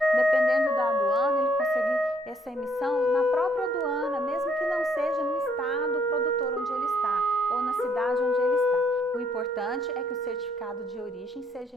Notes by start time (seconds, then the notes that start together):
Already playing: D#5
0.67 C#5
1.60 D#5
2.55 B4
3.58 A#4
4.03 C#5
4.48 D#5
4.96 C#5
5.47 A#4
6.56 G#4
7.80 B4
9.15 A#4